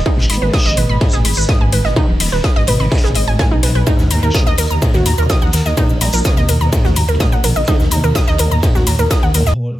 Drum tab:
RD |x-x-x-x-x-x-x-x-|x-x-x-x-x-xxx-xx|x-x-x-x-x-x-x-x-|x-x-x-x-x-xxx-xx|
HH |--o---o---o---o-|--o---o---o---o-|--o---o---o---o-|--o---o---o---o-|
SH |----------------|----------------|xxxxxxxxxxxxxxxx|xxxxxxxxxxxxxxxx|
SD |-o--oo---oo-o--o|----oo---o--o---|-o--oo---oo-o--o|----oo---o--o---|
BD |o---o---o---o---|o---o---o---o---|o---o---o---o---|o---o---o---o---|

RD |x-x-x-x-x-x-x-x-|
HH |--o---o---o---o-|
SH |xxxxxxxxxxxxxxxx|
SD |-o--oo---oo-o--o|
BD |o---o---o---o---|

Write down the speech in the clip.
és keresse meg az ő számára megfelelő elvárásokat, vagy azt a munkahelyet tulajdonképpen, ahol, ahol